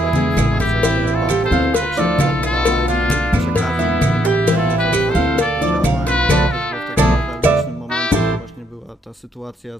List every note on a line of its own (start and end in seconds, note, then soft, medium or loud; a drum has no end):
0.00 0.33 E2 medium
0.00 0.13 E4 loud
0.00 0.56 E4 medium
0.00 0.56 G#4 medium
0.13 0.35 D3 medium
0.13 0.36 G#3 medium
0.13 0.37 B3 medium
0.13 0.36 E4 medium
0.13 0.37 G#4 medium
0.13 high conga medium
0.13 maracas soft
0.36 1.44 A1 medium
0.36 0.81 D3 medium
0.36 0.82 G#3 medium
0.36 0.82 B3 medium
0.36 0.82 E4 medium
0.36 0.82 E5 medium
0.36 cowbell medium
0.36 high conga medium
0.36 claves medium
0.36 maracas medium
0.59 1.15 E4 medium
0.59 1.17 G4 loud
0.59 cowbell medium
0.59 low conga medium
0.59 maracas soft
0.83 1.27 E3 medium
0.83 1.27 G3 medium
0.83 1.28 C4 medium
0.83 1.28 E4 medium
0.83 cowbell loud
0.83 high conga soft
0.83 maracas medium
1.06 high conga soft
1.06 maracas soft
1.14 1.44 F4 medium
1.14 1.44 A4 medium
1.28 1.50 E3 soft
1.28 1.50 G3 medium
1.28 1.51 C4 soft
1.28 1.50 E4 medium
1.28 1.51 G4 medium
1.28 cowbell medium
1.28 high conga medium
1.28 claves medium
1.28 maracas medium
1.44 1.76 A4 medium
1.44 1.77 C5 medium
1.51 2.15 D2 medium
1.51 1.74 G3 medium
1.51 1.73 C4 medium
1.51 1.73 E4 medium
1.51 1.96 F5 medium
1.51 high conga soft
1.51 maracas soft
1.74 1.97 F4 medium
1.74 2.01 B4 medium
1.74 muted steel-string acoustic guitar stroke medium
1.74 cowbell loud
1.74 high conga soft
1.74 maracas medium
1.97 2.19 F3 medium
1.97 2.19 A3 medium
1.97 2.19 D4 medium
1.97 2.19 E4 medium
1.97 2.42 F4 medium
1.97 2.43 A4 loud
1.97 2.19 D5 medium
1.97 high conga soft
1.97 maracas soft
2.19 3.27 B1 medium
2.19 2.64 F3 medium
2.19 2.65 A3 soft
2.19 2.65 D4 medium
2.19 2.65 E4 medium
2.19 2.42 F5 medium
2.19 cowbell medium
2.19 high conga loud
2.19 claves medium
2.19 maracas medium
2.43 2.85 F4 medium
2.43 2.86 A4 loud
2.43 2.87 B4 medium
2.43 cowbell medium
2.43 maracas soft
2.64 3.09 B2 medium
2.64 3.09 D3 medium
2.64 3.10 A3 medium
2.64 3.10 B3 medium
2.64 3.10 F4 medium
2.64 cowbell loud
2.64 high conga soft
2.64 claves medium
2.64 maracas medium
2.87 3.52 D4 medium
2.87 3.39 F4 loud
2.87 3.32 F5 medium
2.87 high conga soft
2.87 maracas soft
3.10 3.32 D3 medium
3.10 3.33 A3 medium
3.10 3.32 B3 medium
3.10 cowbell medium
3.10 high conga medium
3.10 maracas medium
3.33 3.97 E2 medium
3.33 3.56 D3 medium
3.33 3.56 A3 medium
3.33 3.55 B3 medium
3.33 3.55 F4 medium
3.33 3.78 B4 medium
3.33 low conga medium
3.33 claves medium
3.33 maracas soft
3.56 4.27 B3 medium
3.56 4.28 E4 medium
3.56 muted steel-string acoustic guitar stroke medium
3.56 cowbell loud
3.56 high conga soft
3.56 low conga medium
3.56 maracas medium
3.78 4.01 D3 medium
3.78 4.01 G#3 medium
3.78 4.01 B3 medium
3.78 4.01 E4 medium
3.78 4.23 E5 medium
3.78 high conga soft
3.78 maracas soft
4.01 5.09 A1 medium
4.01 4.46 D3 medium
4.01 4.47 G#3 medium
4.01 4.47 B3 medium
4.01 4.47 E4 medium
4.01 cowbell medium
4.01 high conga medium
4.01 claves medium
4.01 maracas medium
4.24 4.55 E4 medium
4.24 4.47 G4 medium
4.24 4.56 G4 loud
4.24 cowbell medium
4.24 high conga soft
4.24 maracas soft
4.47 4.92 E3 medium
4.47 4.92 G3 medium
4.47 4.93 C4 medium
4.47 4.91 E4 medium
4.47 4.93 E4 medium
4.47 cowbell loud
4.47 high conga soft
4.47 maracas medium
4.56 4.76 F4 medium
4.56 4.77 A4 medium
4.70 high conga soft
4.70 maracas soft
4.78 5.10 G4 medium
4.78 5.12 B4 loud
4.93 5.15 E3 medium
4.93 5.15 G3 medium
4.93 5.15 C4 soft
4.93 5.15 E4 medium
4.93 5.15 G4 medium
4.93 cowbell medium
4.93 high conga medium
4.93 claves medium
4.93 maracas medium
5.09 5.39 A4 medium
5.09 5.39 C5 loud
5.15 5.79 D2 loud
5.15 5.39 G3 medium
5.15 5.38 C4 medium
5.15 5.38 E4 medium
5.15 5.59 F5 medium
5.15 maracas soft
5.38 5.78 A4 medium
5.38 5.78 D5 loud
5.38 muted steel-string acoustic guitar stroke medium
5.38 cowbell loud
5.38 high conga soft
5.38 maracas medium
5.61 5.83 F3 medium
5.61 5.84 A3 medium
5.61 5.83 D4 medium
5.61 5.83 E4 medium
5.61 5.83 D5 medium
5.61 high conga soft
5.61 maracas soft
5.83 6.26 B1 medium
5.83 6.29 F3 medium
5.83 6.29 A3 medium
5.83 6.29 D4 medium
5.83 6.30 E4 medium
5.83 6.06 F5 medium
5.83 cowbell medium
5.83 high conga medium
5.83 claves medium
5.83 maracas medium
6.07 6.51 F4 medium
6.07 6.53 B4 loud
6.07 6.29 B4 medium
6.07 cowbell medium
6.07 maracas soft
6.29 6.46 B1 medium
6.29 6.45 F3 loud
6.29 6.45 A3 medium
6.29 6.45 B3 medium
6.29 6.45 A4 loud
6.29 6.45 B4 loud
6.29 6.45 D5 medium
6.29 cowbell loud
6.29 high conga loud
6.29 claves medium
6.29 maracas loud
6.51 6.75 F4 medium
6.51 6.74 A4 loud
6.73 6.96 D4 medium
6.73 6.96 G4 medium
6.97 7.14 B1 loud
6.97 7.13 F3 medium
6.97 7.13 A3 medium
6.97 7.13 B3 loud
6.97 7.40 E4 medium
6.97 7.40 G#4 medium
6.97 7.13 A4 loud
6.97 7.13 B4 loud
6.97 7.13 D5 medium
6.97 cowbell medium
6.97 high conga medium
6.97 claves loud
6.97 maracas loud
7.43 7.60 E2 loud
7.43 7.58 E3 loud
7.43 7.58 G#3 medium
7.43 7.58 B3 medium
7.43 7.59 B4 medium
7.43 7.59 D5 medium
7.43 7.59 E5 medium
7.43 cowbell loud
7.43 high conga medium
7.43 claves loud
7.43 maracas loud
7.90 8.11 E4 loud
7.90 8.11 G4 loud
8.12 8.33 A1 medium
8.12 8.30 A2 medium
8.12 8.30 E3 medium
8.12 8.31 G3 medium
8.12 8.34 A3 medium
8.12 8.31 C4 medium
8.12 8.34 E4 medium
8.12 8.31 E4 medium
8.12 8.34 G4 medium
8.12 8.34 A4 medium
8.12 8.34 C5 medium
8.12 low bongo loud
8.12 low conga loud
8.12 claves medium
8.12 maracas loud